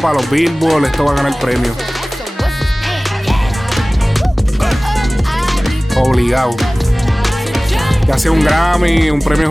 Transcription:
0.00 0.22 G#1 loud
0.00 2.32 G#3 medium
0.00 2.32 B3 medium
0.00 2.32 A#4 medium
0.00 riser medium
0.14 closed hi-hat medium
0.23 0.59 G#1 loud
0.23 snare medium
0.23 open hi-hat loud
0.38 closed hi-hat medium
0.47 kick loud
0.47 snare medium
0.61 0.93 G#1 loud
0.61 kick medium
0.61 closed hi-hat soft
0.70 snare medium
0.70 open hi-hat loud
0.85 0.91 G#4 medium
0.85 closed hi-hat medium
0.94 1.03 G#4 medium
0.94 kick loud
0.94 snare medium
1.08 closed hi-hat soft
1.17 1.54 G#1 medium
1.17 snare medium
1.17 open hi-hat loud
1.32 closed hi-hat medium
1.41 kick loud
1.41 snare medium
1.56 1.63 G#1 medium
1.56 snare medium
1.56 closed hi-hat soft
1.65 1.87 F#1 loud
1.65 snare medium
1.65 open hi-hat loud
1.79 1.98 F#4 loud
1.79 snare medium
1.79 closed hi-hat medium
1.88 2.11 G#1 medium
1.88 kick loud
1.88 snare medium
2.03 snare medium
2.03 closed hi-hat soft
2.12 snare loud
2.12 open hi-hat loud
2.27 snare medium
2.27 closed hi-hat medium
2.36 3.03 D#4 loud
3.30 3.42 G#1 loud
3.30 9.43 G#3 medium
3.30 9.43 B3 medium
3.30 9.43 A#4 medium
3.30 kick loud
3.30 sub drop medium
3.45 3.52 G#1 loud
3.54 open hi-hat loud
3.68 cross-stick medium
3.68 closed hi-hat medium
3.77 4.00 G#1 medium
3.77 kick loud
3.77 snare loud
3.92 closed hi-hat medium
4.01 4.37 G#1 loud
4.01 open hi-hat loud
4.16 closed hi-hat medium
4.25 kick loud
4.39 4.70 G#1 medium
4.39 kick medium
4.39 closed hi-hat medium
4.48 cross-stick medium
4.48 open hi-hat loud
4.63 4.69 G#4 medium
4.63 closed hi-hat medium
4.71 4.81 G#4 medium
4.71 kick loud
4.71 snare loud
4.86 closed hi-hat soft
4.95 5.31 G#1 loud
4.95 5.05 B4 medium
4.95 open hi-hat loud
5.10 5.16 B4 medium
5.10 closed hi-hat medium
5.19 kick loud
5.34 5.41 G#1 loud
5.43 5.65 F#1 loud
5.43 open hi-hat loud
5.57 cross-stick medium
5.57 snare soft
5.57 closed hi-hat medium
5.66 5.89 G#1 loud
5.66 kick loud
5.66 snare loud
5.81 closed hi-hat medium
5.90 6.26 G#1 loud
5.90 5.99 C#5 medium
5.90 open hi-hat loud
6.05 6.10 C#5 medium
6.05 closed hi-hat medium
6.14 kick loud
6.28 closed hi-hat medium
6.37 cross-stick medium
6.37 open hi-hat loud
6.52 closed hi-hat medium
6.60 kick loud
6.60 snare loud
6.76 7.07 A#1 loud
6.76 closed hi-hat soft
6.84 open hi-hat loud
6.99 closed hi-hat medium
7.08 7.20 G#1 loud
7.08 kick loud
7.23 7.30 G#1 loud
7.32 open hi-hat loud
7.46 cross-stick medium
7.46 closed hi-hat medium
7.55 7.78 G#1 loud
7.55 kick loud
7.55 snare loud
7.70 closed hi-hat medium
7.79 8.15 G#1 loud
7.79 open hi-hat loud
7.94 closed hi-hat medium
8.03 kick loud
8.17 8.48 G#1 loud
8.17 kick medium
8.17 closed hi-hat soft
8.26 cross-stick medium
8.26 open hi-hat loud
8.41 8.47 G#4 medium
8.41 closed hi-hat medium
8.49 8.59 G#4 medium
8.49 kick loud
8.49 snare loud
8.64 closed hi-hat soft
8.73 9.09 G#1 medium
8.73 open hi-hat loud
8.88 closed hi-hat medium
8.97 kick loud
9.12 9.19 G#1 loud
9.21 9.43 F#1 loud
9.21 open hi-hat loud
9.35 9.43 F#4 medium
9.35 cross-stick medium
9.35 snare soft
9.35 closed hi-hat medium

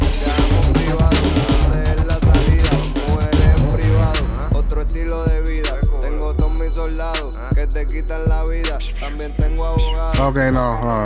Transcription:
0.01 0.07 D#2 medium
0.01 snare soft
0.01 tambourine soft
0.13 open hi-hat medium
0.13 tambourine medium
0.25 snare soft
0.25 tambourine soft
0.37 snare loud
0.37 closed hi-hat medium
0.37 tambourine soft
0.50 0.60 F#2 loud
0.50 snare soft
0.50 tambourine soft
0.62 0.72 C#2 medium
0.62 closed hi-hat medium
0.62 tambourine medium
0.74 0.79 D#3 medium
0.74 snare soft
0.74 tambourine soft
0.74 low conga medium
0.86 0.93 D#3 medium
0.86 closed hi-hat medium
0.86 tambourine soft
0.99 1.06 F2 medium
0.99 kick medium
0.99 tambourine soft
1.11 1.37 D#2 medium
1.11 snare loud
1.11 closed hi-hat medium
1.11 tambourine medium
1.11 high conga medium
1.24 snare loud
1.24 closed hi-hat medium
1.24 tambourine soft
1.35 1.43 D#3 loud
1.35 snare medium
1.35 closed hi-hat medium
1.35 tambourine soft
1.49 snare loud
1.49 closed hi-hat medium
1.60 1.71 C#2 loud
1.60 closed hi-hat medium
1.60 tambourine medium
1.73 tambourine soft
1.73 low conga medium
1.85 1.92 D#2 medium
1.85 closed hi-hat medium
1.85 tambourine soft
1.97 2.02 D#2 loud
1.97 tambourine soft
2.10 2.14 D#2 medium
2.10 closed hi-hat medium
2.10 tambourine medium
2.22 2.36 D#2 medium
2.22 kick medium
2.22 tambourine soft
2.34 2.41 D#3 loud
2.34 snare loud
2.34 closed hi-hat medium
2.34 tambourine soft
2.47 2.53 D#2 medium
2.47 kick medium
2.47 tambourine soft
2.59 2.66 D#2 medium
2.59 closed hi-hat medium
2.59 tambourine medium
2.71 snare soft
2.71 tambourine soft
2.71 low conga medium
2.83 closed hi-hat medium
2.83 tambourine soft
2.96 snare soft
2.96 tambourine soft
3.07 3.15 D#2 medium
3.07 tambourine medium
3.07 high conga medium
3.20 3.25 F2 medium
3.20 tambourine soft
3.32 3.59 D#2 loud
3.32 snare medium
3.32 closed hi-hat medium
3.32 tambourine soft
3.45 kick medium
3.45 tambourine soft
3.45 high conga medium
3.57 3.71 D#3 medium
3.57 closed hi-hat medium
3.57 tambourine medium
3.57 low conga medium
3.69 3.76 D#2 medium
3.69 tambourine soft
3.82 4.05 G#2 medium
3.82 impact medium

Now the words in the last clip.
Viajamos privado, donde es la salida. Mujeres en privado, otro estilo de vida. Tengo todos mis soldados que te quitan la vida. También tengo abogados. Ok, no,